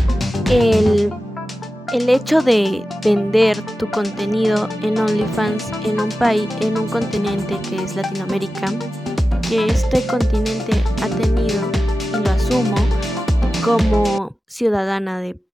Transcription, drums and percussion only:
0.09 closed hi-hat, high conga, shaker
0.21 open hi-hat, high tom, shaker
0.35 closed hi-hat, shaker
0.46 snare, closed hi-hat, mid tom, high conga, shaker
0.61 closed hi-hat, mid tom, shaker
0.72 mid tom, open hi-hat, shaker
0.86 mid tom, high conga, shaker
0.98 closed hi-hat
1.49 closed hi-hat
1.63 closed hi-hat
1.89 closed hi-hat
2.00 closed hi-hat
2.14 closed hi-hat
2.40 closed hi-hat
2.51 closed hi-hat
2.65 closed hi-hat
2.91 closed hi-hat
3.03 closed hi-hat
3.54 closed hi-hat
3.68 closed hi-hat
3.94 closed hi-hat
4.05 closed hi-hat
4.19 closed hi-hat
4.45 closed hi-hat
4.56 closed hi-hat
4.70 closed hi-hat
4.96 closed hi-hat
5.08 closed hi-hat, shaker
5.21 low conga
5.33 low conga, shaker
5.47 high conga, shaker
5.59 closed hi-hat, shaker
5.74 closed hi-hat
5.85 high conga, shaker
5.99 closed hi-hat, shaker
6.11 closed hi-hat, shaker
6.24 closed hi-hat, high conga, shaker
6.37 shaker
6.50 closed hi-hat, shaker
6.61 closed hi-hat, high conga, shaker
6.76 closed hi-hat, shaker
6.88 shaker
7.02 closed hi-hat, high conga, shaker
7.13 closed hi-hat, shaker
7.27 closed hi-hat, low conga
7.38 low conga, shaker
7.52 high conga, shaker
7.64 closed hi-hat, shaker
7.78 closed hi-hat, shaker
7.89 shaker
8.04 closed hi-hat, shaker
8.15 closed hi-hat, shaker
8.29 closed hi-hat, high conga, shaker
8.41 shaker
8.55 closed hi-hat, shaker
8.67 closed hi-hat, high conga, shaker
8.81 closed hi-hat, shaker
8.93 shaker
9.06 closed hi-hat, high conga, shaker
9.18 kick, closed hi-hat, shaker
9.31 high conga, low conga
9.43 open hi-hat, low conga, shaker
9.57 shaker
9.69 kick, snare, closed hi-hat, shaker
9.83 closed hi-hat
9.95 open hi-hat, shaker
10.09 closed hi-hat, shaker
10.21 kick, closed hi-hat, shaker
10.35 closed hi-hat, shaker
10.46 open hi-hat, shaker
10.60 closed hi-hat, shaker
10.72 kick, snare, closed hi-hat, shaker
10.86 closed hi-hat, shaker
10.98 open hi-hat, high conga, shaker
11.12 closed hi-hat, high conga, low conga, shaker
11.23 kick, closed hi-hat, shaker
11.37 high conga, low conga
11.49 open hi-hat, low conga, shaker
11.62 shaker
11.74 kick, snare, closed hi-hat, shaker
11.88 closed hi-hat, shaker
12.00 open hi-hat, shaker
12.14 closed hi-hat, shaker
12.25 kick, snare, closed hi-hat, shaker
12.40 closed hi-hat, shaker
12.51 open hi-hat, shaker
12.65 closed hi-hat, shaker
12.76 kick, snare, closed hi-hat, shaker
12.91 closed hi-hat, shaker
13.02 open hi-hat, shaker
13.17 closed hi-hat, shaker
13.28 kick, closed hi-hat, shaker
13.43 high conga, low conga
13.54 open hi-hat, low conga, shaker
13.68 shaker
13.79 kick, snare, closed hi-hat, shaker
13.94 closed hi-hat
14.05 open hi-hat, shaker

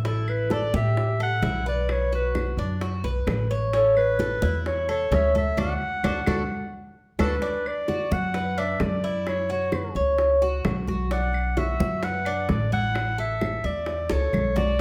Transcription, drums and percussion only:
0.05 high bongo, high conga
0.28 high conga, claves
0.50 high bongo, high conga
0.74 high conga
0.97 high bongo, high conga
1.19 high conga, claves
1.42 high bongo, low bongo, high conga
1.89 high bongo, high conga, claves
2.12 high bongo, high conga
2.35 high bongo, high conga, claves
2.58 high bongo, high conga
2.81 high bongo, high conga
3.04 high bongo, high conga
3.27 high bongo, low bongo, high conga, claves
3.73 high bongo, high conga
3.97 high conga, claves
4.19 high bongo, high conga
4.42 high conga
4.66 high bongo, high conga
4.89 high conga, claves
5.12 high bongo, low bongo, high conga
5.35 high conga
5.58 high bongo, high conga, claves
6.04 high bongo, high conga, claves
6.26 high bongo, high conga, claves
7.19 high bongo, high conga, claves
7.42 high bongo, high conga
7.66 high conga, claves
7.88 high bongo, high conga
8.12 high conga
8.34 high bongo, high conga
8.58 high conga, claves
8.80 high bongo, low bongo, high conga
9.27 high bongo, high conga, claves
9.49 high bongo, high conga
9.72 high bongo, high conga, claves
9.95 high bongo, high conga
10.18 high bongo, high conga
10.42 high bongo, high conga
10.65 high bongo, low bongo, high conga, claves
10.88 high conga
11.11 high bongo, high conga
11.33 high conga, claves
11.57 high bongo, high conga
11.80 high conga
12.03 high bongo, high conga
12.25 high conga, claves
12.49 high bongo, low bongo, high conga
12.73 high conga
12.95 high bongo, high conga, claves
13.18 high bongo, high conga
13.41 high bongo, high conga, claves
13.64 high bongo, high conga
13.86 high bongo, high conga
14.09 high bongo, high conga
14.33 low bongo, high conga, claves
14.56 low bongo, high conga

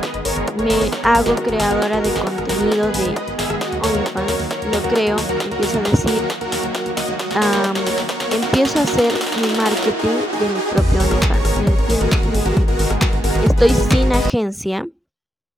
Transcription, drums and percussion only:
0.03 kick, snare, closed hi-hat
0.14 closed hi-hat
0.25 open hi-hat
0.36 closed hi-hat
0.48 kick, closed hi-hat
0.59 closed hi-hat
0.70 snare, open hi-hat
0.81 open hi-hat
0.92 kick, snare, closed hi-hat
1.04 closed hi-hat
1.15 open hi-hat
1.26 snare, closed hi-hat
1.37 kick, closed hi-hat
1.48 closed hi-hat
1.60 cross-stick, snare, open hi-hat
1.71 closed hi-hat
1.82 kick, snare, closed hi-hat
1.93 closed hi-hat
2.04 open hi-hat
2.16 snare, closed hi-hat
2.27 kick, open hi-hat
2.38 cross-stick, closed hi-hat
2.49 snare, open hi-hat
2.61 closed hi-hat
2.72 kick, snare, closed hi-hat
2.83 closed hi-hat
2.94 open hi-hat
3.05 closed hi-hat
3.16 kick, closed hi-hat
3.28 closed hi-hat
3.39 snare, open hi-hat
3.50 cross-stick, closed hi-hat
3.61 kick, snare, closed hi-hat
3.72 closed hi-hat
3.84 snare, open hi-hat
4.06 kick, snare, closed hi-hat
4.17 closed hi-hat
4.28 snare, open hi-hat
4.40 open hi-hat
4.51 kick, snare, closed hi-hat
4.62 closed hi-hat
4.73 snare, open hi-hat
4.84 closed hi-hat
4.95 kick, snare, closed hi-hat
5.07 closed hi-hat
5.18 snare, open hi-hat
5.29 closed hi-hat
5.40 kick, snare, closed hi-hat
5.51 closed hi-hat
5.63 snare, open hi-hat
5.74 closed hi-hat
5.85 kick, snare, open hi-hat
5.96 closed hi-hat
6.07 snare, open hi-hat
6.19 closed hi-hat
6.30 kick, snare, closed hi-hat
6.41 closed hi-hat
6.52 snare, open hi-hat
6.63 closed hi-hat
6.75 kick, snare, closed hi-hat
6.86 closed hi-hat
6.97 snare, open hi-hat
7.08 closed hi-hat
7.19 kick, snare, closed hi-hat
7.31 snare, closed hi-hat
7.42 snare, open hi-hat
7.53 snare, closed hi-hat
7.64 kick, snare, closed hi-hat
7.75 snare, closed hi-hat
7.87 snare, open hi-hat
7.98 snare, open hi-hat
8.09 kick, snare, closed hi-hat
8.20 snare, closed hi-hat
8.31 snare, open hi-hat
8.43 snare, closed hi-hat
8.54 kick, snare, closed hi-hat
8.65 snare, closed hi-hat
8.76 snare, open hi-hat
8.87 snare, closed hi-hat
8.98 kick, snare, closed hi-hat
9.04 snare
9.10 snare, closed hi-hat
9.15 snare
9.21 kick, snare, open hi-hat
9.27 snare
9.32 snare, closed hi-hat
9.38 snare
9.43 kick, snare, open hi-hat
9.49 snare
9.55 snare, closed hi-hat
9.60 snare
9.66 snare, open hi-hat
9.71 snare
9.77 snare, closed hi-hat
9.83 snare
10.78 kick, closed hi-hat, crash
10.89 closed hi-hat
11.00 open hi-hat
11.11 cross-stick, closed hi-hat
11.22 kick, clap, closed hi-hat
11.34 closed hi-hat
11.45 cross-stick, open hi-hat
11.56 closed hi-hat
11.67 kick, closed hi-hat
11.79 closed hi-hat
11.90 open hi-hat
12.01 closed hi-hat
12.12 kick, clap, closed hi-hat
12.23 closed hi-hat
12.35 open hi-hat
12.46 closed hi-hat
12.57 kick, closed hi-hat
12.68 closed hi-hat
12.79 open hi-hat
12.90 cross-stick, closed hi-hat
13.02 kick, clap, closed hi-hat
13.13 closed hi-hat
13.24 open hi-hat
13.35 closed hi-hat
13.46 kick, closed hi-hat
13.58 closed hi-hat
13.69 open hi-hat
13.80 closed hi-hat
13.91 kick, clap, closed hi-hat
14.02 closed hi-hat
14.14 open hi-hat
14.25 closed hi-hat

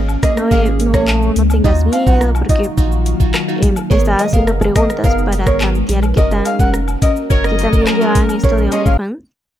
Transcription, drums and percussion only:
0.09 high woodblock, shaker
0.23 kick, cross-stick, closed hi-hat, cabasa, shaker
0.37 cross-stick, shaker
0.51 kick, shaker
0.66 shaker
0.80 closed hi-hat, cabasa, shaker
0.94 kick, cross-stick, shaker
1.08 clap, high woodblock, shaker
1.22 shaker
1.36 closed hi-hat, cabasa, shaker
1.50 high woodblock, shaker
1.64 kick, shaker
1.79 shaker
1.92 closed hi-hat, cabasa, high woodblock, shaker
2.07 kick, shaker
2.21 cross-stick, shaker
2.35 high woodblock, shaker
2.49 kick, closed hi-hat, cabasa, shaker
2.64 shaker
2.78 kick, shaker
2.92 shaker
3.06 closed hi-hat, cabasa, shaker
3.20 kick, shaker
3.34 cross-stick, clap, high woodblock, shaker
3.49 shaker
3.63 kick, closed hi-hat, cabasa, shaker
3.76 high woodblock, shaker
3.91 kick, shaker
4.05 shaker
4.19 closed hi-hat, cabasa, high woodblock, shaker
4.33 kick, shaker
4.47 cross-stick, shaker
4.61 high woodblock, shaker
4.76 kick, cross-stick, closed hi-hat, cabasa, shaker
4.90 cross-stick, shaker
5.04 kick, shaker
5.18 shaker
5.32 closed hi-hat, cabasa, shaker
5.47 kick, cross-stick, shaker
5.60 clap, high woodblock, shaker
5.75 shaker
5.89 closed hi-hat, cabasa, shaker
6.03 high woodblock, shaker
6.17 kick, shaker
6.31 shaker
6.45 closed hi-hat, cabasa, high woodblock, shaker
6.59 kick, shaker
6.74 cross-stick, shaker
6.88 high woodblock, shaker
7.02 kick, closed hi-hat, cabasa, shaker
7.16 shaker
7.30 kick, shaker
7.44 cross-stick, shaker
7.59 closed hi-hat, cabasa, shaker
7.73 kick, shaker
7.87 cross-stick, clap, high woodblock, shaker
8.01 shaker
8.15 kick, closed hi-hat, cabasa, shaker
8.29 high woodblock, shaker
8.44 kick, shaker
8.58 shaker
8.72 closed hi-hat, cabasa, high woodblock, shaker
8.86 kick, shaker

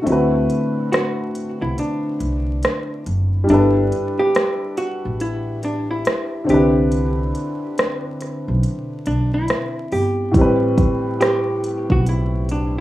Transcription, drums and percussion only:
0.07 closed hi-hat
0.50 closed hi-hat
0.93 cross-stick, closed hi-hat
1.35 closed hi-hat
1.78 closed hi-hat
2.20 closed hi-hat
2.63 cross-stick, closed hi-hat
3.06 closed hi-hat
3.49 closed hi-hat
3.92 closed hi-hat
4.35 cross-stick, closed hi-hat
4.77 closed hi-hat
5.20 closed hi-hat
5.63 closed hi-hat
6.05 cross-stick, closed hi-hat
6.49 closed hi-hat
6.92 closed hi-hat
7.35 closed hi-hat
7.78 cross-stick, closed hi-hat
8.21 cross-stick, closed hi-hat
8.63 closed hi-hat
9.06 closed hi-hat
9.48 cross-stick, closed hi-hat
9.92 open hi-hat
10.34 kick, closed hi-hat
10.78 kick, closed hi-hat
11.21 cross-stick, closed hi-hat
11.64 closed hi-hat
11.90 kick
12.06 closed hi-hat
12.49 closed hi-hat

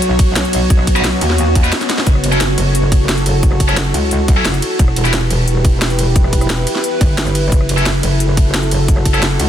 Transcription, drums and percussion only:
0.02 closed hi-hat
0.19 kick, closed hi-hat, ride
0.36 snare, closed hi-hat
0.45 closed hi-hat
0.53 closed hi-hat, ride
0.70 kick, closed hi-hat
0.79 cross-stick
0.87 kick, closed hi-hat, ride
0.96 cross-stick, closed hi-hat
1.04 snare, closed hi-hat
1.21 closed hi-hat, ride
1.30 snare
1.38 closed hi-hat
1.55 kick, closed hi-hat, ride
1.64 closed hi-hat
1.72 snare, closed hi-hat
1.81 snare, closed hi-hat
1.90 snare, closed hi-hat, ride
1.98 snare
2.07 kick, closed hi-hat
2.15 cross-stick
2.24 closed hi-hat, ride
2.32 closed hi-hat
2.41 snare, closed hi-hat
2.58 closed hi-hat, ride
2.75 closed hi-hat
2.92 kick, closed hi-hat, ride
3.09 snare, closed hi-hat
3.17 closed hi-hat
3.26 closed hi-hat, ride
3.43 kick, closed hi-hat
3.52 cross-stick
3.60 kick, closed hi-hat, ride
3.69 cross-stick, closed hi-hat
3.77 snare, closed hi-hat
3.94 closed hi-hat, ride
4.11 closed hi-hat
4.28 kick, closed hi-hat, ride
4.45 snare, closed hi-hat
4.54 cross-stick, closed hi-hat
4.62 closed hi-hat, ride
4.79 kick, closed hi-hat
4.88 cross-stick
4.96 closed hi-hat, ride
5.05 closed hi-hat
5.13 snare, closed hi-hat
5.31 closed hi-hat, ride
5.48 closed hi-hat
5.65 kick, closed hi-hat, ride
5.82 snare, closed hi-hat
5.90 closed hi-hat
5.99 closed hi-hat, ride
6.16 kick, closed hi-hat
6.24 cross-stick
6.33 kick, closed hi-hat, ride
6.41 cross-stick, closed hi-hat
6.50 snare, closed hi-hat
6.67 closed hi-hat, ride
6.75 snare
6.84 closed hi-hat
7.01 kick, closed hi-hat, ride
7.18 snare, closed hi-hat
7.27 cross-stick, closed hi-hat
7.35 closed hi-hat, ride
7.52 kick, closed hi-hat
7.61 cross-stick
7.69 closed hi-hat, ride
7.78 closed hi-hat
7.86 snare, closed hi-hat
8.03 closed hi-hat, ride
8.20 closed hi-hat
8.37 kick, closed hi-hat, ride
8.54 snare, closed hi-hat
8.63 closed hi-hat
8.71 closed hi-hat, ride
8.88 kick, closed hi-hat
8.97 cross-stick
9.05 kick, closed hi-hat, ride
9.14 cross-stick, closed hi-hat
9.23 snare, closed hi-hat
9.40 closed hi-hat, ride

